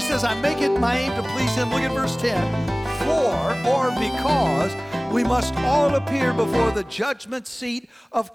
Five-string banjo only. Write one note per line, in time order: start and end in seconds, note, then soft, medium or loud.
0.00 0.11 G3 medium
0.00 0.26 B3 medium
0.12 0.58 G3 medium
0.29 0.73 B3 medium
0.44 0.90 D4 medium
0.61 1.05 G3 medium
0.76 1.22 B3 medium
0.93 1.37 G4 medium
1.08 1.39 G3 medium
1.25 1.40 D4 medium
1.40 1.47 G3 medium
1.47 1.72 A3 medium
1.58 2.01 G4 medium
1.72 2.18 E4 medium
1.89 2.33 C4 medium
2.04 2.50 E3 medium
2.22 2.65 E4 medium
2.36 2.68 C4 medium
2.53 2.68 A3 medium
2.68 3.17 G3 medium
2.86 3.29 B3 medium
3.01 3.47 D4 medium
3.18 3.64 G3 medium
3.33 3.79 B3 medium
3.50 4.60 G4 medium
3.65 4.29 G3 medium
3.82 3.97 D4 medium
3.97 4.43 C4 medium
4.14 4.45 E4 medium
4.29 4.75 G3 medium
4.46 4.90 E4 medium
4.61 5.07 G4 medium
4.79 5.10 G3 medium
4.93 5.25 E4 medium
5.11 5.24 G3 medium
5.25 5.71 G3 medium
5.43 5.73 E4 medium
5.57 5.88 G4 medium
5.75 6.06 E4 medium
5.89 6.35 G4 medium
6.07 6.37 E4 medium
6.21 6.52 G3 medium
6.39 6.53 E4 medium
6.53 6.70 G3 medium
6.53 6.71 C4 medium
6.58 6.72 E4 medium
6.58 6.73 G4 medium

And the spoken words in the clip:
says, I make it my aim to please him. Look at verse 10 for or because we must all appear before the judgment seat of